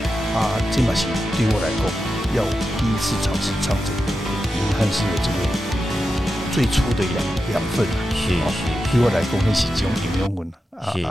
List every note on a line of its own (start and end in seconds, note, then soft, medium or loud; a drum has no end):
0.03 0.17 A1 medium
0.03 0.21 A2 loud
0.03 0.22 E3 loud
0.03 0.22 A3 loud
0.03 1.29 E4 medium
0.03 1.27 E5 medium
0.03 kick loud
0.03 open hi-hat medium
0.23 0.35 A1 loud
0.23 0.39 A2 medium
0.23 0.39 E3 loud
0.23 0.40 A3 loud
0.40 0.53 G1 loud
0.40 0.59 A2 loud
0.40 0.59 E3 loud
0.40 0.59 A3 loud
0.40 snare loud
0.40 open hi-hat medium
0.60 0.71 A1 medium
0.60 0.76 A2 medium
0.60 0.77 E3 medium
0.60 0.78 A3 loud
0.60 kick medium
0.78 1.02 A1 medium
0.78 0.94 A2 medium
0.78 0.94 E3 medium
0.78 0.95 A3 loud
0.78 kick loud
0.78 snare medium
0.96 1.12 A2 loud
0.96 1.13 E3 medium
0.96 1.13 A3 loud
0.96 snare medium
1.14 1.26 A1 medium
1.14 1.31 A2 medium
1.14 1.31 E3 medium
1.14 1.32 A3 medium
1.14 snare loud
1.32 1.44 A1 loud
1.32 1.49 A2 medium
1.32 1.49 E3 loud
1.32 1.50 A3 loud
1.32 1.48 C#4 medium
1.32 1.50 C#5 medium
1.32 snare loud
1.50 1.62 A1 medium
1.50 1.86 A2 medium
1.50 1.86 E3 medium
1.50 1.87 A3 loud
1.50 1.75 C#4 medium
1.50 1.76 C#5 medium
1.50 kick loud
1.50 crash loud
1.68 1.79 A1 medium
1.76 2.03 E3 medium
1.76 2.01 E4 loud
1.76 kick medium
1.87 1.98 G2 medium
1.87 2.04 A2 medium
1.87 2.05 E3 medium
1.87 2.05 A3 loud
1.87 snare loud
1.87 open hi-hat medium
2.02 2.16 A1 medium
2.02 2.22 A2 medium
2.02 2.39 F#3 medium
2.02 2.38 F#4 loud
2.06 2.22 E3 medium
2.06 2.23 A3 loud
2.23 2.36 A1 loud
2.23 2.60 A2 medium
2.23 2.60 E3 medium
2.23 2.60 A3 medium
2.23 kick loud
2.23 open hi-hat medium
2.39 2.54 A1 medium
2.39 2.76 E3 medium
2.39 2.75 E4 loud
2.52 kick loud
2.61 2.79 F#1 loud
2.61 2.78 A2 medium
2.61 2.78 E3 medium
2.61 2.78 A3 medium
2.61 snare loud
2.61 open hi-hat medium
2.75 2.95 G2 loud
2.75 3.46 D4 medium
2.75 3.48 D5 medium
2.79 2.90 G1 loud
2.79 2.96 D3 loud
2.79 2.97 G3 loud
2.79 kick loud
2.96 3.08 G1 loud
2.96 3.33 G2 loud
2.96 3.33 D3 loud
2.96 3.33 G3 loud
2.96 open hi-hat medium
3.16 3.27 G1 loud
3.25 kick medium
3.34 3.45 G1 medium
3.34 3.50 G2 medium
3.34 3.51 D3 medium
3.34 3.51 G3 loud
3.34 snare loud
3.34 open hi-hat medium
3.51 3.64 G1 loud
3.51 3.69 G2 medium
3.51 3.69 D3 medium
3.51 3.70 G3 medium
3.70 3.94 G1 loud
3.70 4.05 G2 loud
3.70 4.06 D3 medium
3.70 4.07 G3 loud
3.70 kick loud
3.70 open hi-hat medium
3.99 kick loud
4.07 4.19 G1 loud
4.07 4.24 G2 medium
4.07 4.24 D3 medium
4.07 4.25 G3 loud
4.07 snare loud
4.07 open hi-hat medium
4.25 4.37 G#1 medium
4.25 4.42 G2 medium
4.25 4.43 D3 loud
4.25 4.43 G3 loud
4.25 4.42 B3 medium
4.25 4.43 B4 medium
4.43 4.55 A1 medium
4.43 4.80 A2 medium
4.43 4.79 E3 loud
4.43 4.81 A3 medium
4.43 4.71 B3 medium
4.43 4.69 B4 medium
4.43 kick loud
4.43 crash loud
4.62 4.73 A1 medium
4.70 4.99 C#4 loud
4.70 4.97 C#5 medium
4.70 kick medium
4.80 4.91 G2 loud
4.80 4.98 A2 medium
4.80 4.98 E3 loud
4.80 4.99 A3 loud
4.80 snare loud
4.80 open hi-hat medium
4.97 5.09 A1 medium
4.97 5.16 A2 medium
4.97 5.16 E3 medium
4.97 5.33 E3 medium
4.97 5.17 A3 loud
4.97 5.33 E4 loud
5.17 5.28 A1 loud
5.17 5.53 A2 medium
5.17 5.52 E3 loud
5.17 5.54 A3 loud
5.17 kick loud
5.17 open hi-hat medium
5.33 5.46 A1 medium
5.33 5.72 D4 loud
5.33 5.69 D5 medium
5.44 kick loud
5.53 5.65 G2 loud
5.53 5.71 A2 medium
5.53 5.71 E3 loud
5.53 7.38 A3 medium
5.53 snare loud
5.53 open hi-hat medium
5.70 5.83 A1 loud
5.70 5.88 F#2 loud
5.70 5.89 C#3 loud
5.70 5.89 F#3 loud
5.70 6.40 C#4 loud
5.70 6.41 C#5 medium
5.70 kick loud
5.89 6.01 A1 medium
5.89 6.26 F#2 medium
5.89 6.26 C#3 medium
5.89 6.27 F#3 loud
5.89 open hi-hat medium
6.08 6.20 A1 medium
6.18 kick medium
6.27 6.38 A1 medium
6.27 6.44 F#2 medium
6.27 6.44 C#3 medium
6.27 6.45 F#3 medium
6.27 snare loud
6.27 open hi-hat medium
6.45 6.57 A1 medium
6.45 6.62 F#2 medium
6.45 6.62 C#3 medium
6.45 6.63 F#3 loud
6.63 6.87 A1 medium
6.63 6.98 F#2 medium
6.63 6.99 C#3 loud
6.63 7.00 F#3 loud
6.63 kick loud
6.63 open hi-hat medium
6.91 kick loud
6.99 7.12 A1 medium
6.99 7.16 F#2 medium
6.99 7.17 C#3 medium
6.99 7.18 F#3 loud
6.99 snare medium
7.18 7.37 G1 loud
7.18 7.36 F#2 medium
7.18 7.36 C#3 medium
7.18 7.36 F#3 loud
7.18 7.36 C#4 medium
7.18 7.36 C#5 medium
7.18 snare loud
7.37 7.51 A1 medium
7.37 7.53 A2 medium
7.37 7.55 E3 loud
7.37 7.55 A3 medium
7.37 kick loud
7.37 open hi-hat medium
7.54 7.70 A1 medium
7.54 7.72 A2 medium
7.54 7.73 E3 medium
7.54 7.73 A3 loud
7.73 7.88 A1 medium
7.73 7.90 A2 loud
7.73 7.92 E3 medium
7.73 7.92 A3 loud
7.73 snare medium
7.73 open hi-hat medium
7.91 8.07 A1 medium
7.91 8.10 A2 medium
7.91 8.11 E3 medium
7.91 8.26 A3 medium
7.91 8.11 A3 medium
7.91 8.30 A4 medium
7.91 kick medium
8.11 8.25 C#2 medium
8.11 8.28 A2 medium
8.11 8.29 E3 medium
8.11 8.29 A3 loud
8.11 kick loud
8.11 open hi-hat medium
8.29 8.43 A1 medium
8.29 8.47 A2 medium
8.29 8.48 E3 medium
8.29 8.48 A3 medium
8.29 8.47 B3 medium
8.29 8.47 B4 medium
8.29 kick medium
8.47 8.62 A1 medium
8.47 8.66 A2 medium
8.47 8.67 E3 loud
8.47 8.67 A3 medium
8.47 8.65 C#4 medium
8.47 8.67 C#5 medium
8.47 snare loud
8.47 open hi-hat medium
8.67 8.80 A1 medium
8.67 8.84 A2 medium
8.67 8.85 E3 medium
8.67 8.84 A3 medium
8.67 8.84 F#4 medium
8.67 8.85 F#5 medium
8.67 kick medium
8.85 8.99 C2 medium
8.85 9.02 C3 medium
8.85 9.03 G3 loud
8.85 9.03 C4 medium
8.85 9.02 E4 medium
8.85 9.02 E5 loud
8.85 kick loud
8.85 open hi-hat medium
9.03 9.17 C2 medium
9.03 9.21 C3 medium
9.03 9.21 G3 medium
9.03 9.22 C4 medium
9.03 9.73 E4 medium
9.03 9.73 E5 medium
9.22 9.35 C2 medium
9.22 9.38 C3 loud
9.22 9.39 G3 medium
9.22 9.39 C4 loud
9.22 snare loud
9.22 open hi-hat soft
9.39 9.54 D#2 medium
9.39 9.57 C3 medium
9.39 9.57 G3 medium
9.39 9.58 C4 medium
9.39 kick medium
9.58 9.73 E1 medium
9.58 9.76 E2 medium
9.58 9.76 B2 medium
9.58 9.77 E3 loud
9.58 kick loud
9.58 open hi-hat medium
9.77 9.91 E1 medium
9.77 9.94 E2 medium
9.77 9.94 B2 medium
9.77 9.95 E3 loud
9.77 kick medium
9.95 10.23 G#1 medium
9.95 10.12 E2 medium
9.95 10.13 B2 medium
9.95 10.14 E3 loud
9.95 snare loud
9.95 open hi-hat medium
10.13 10.28 E2 medium
10.13 10.28 B2 medium
10.13 10.28 E3 loud
10.13 kick medium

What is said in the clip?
啊，这嘛是对我来讲，要第一次尝试唱这个银汉式的这个最初的养养分呐，是是，对我来讲还是这种营养分啊，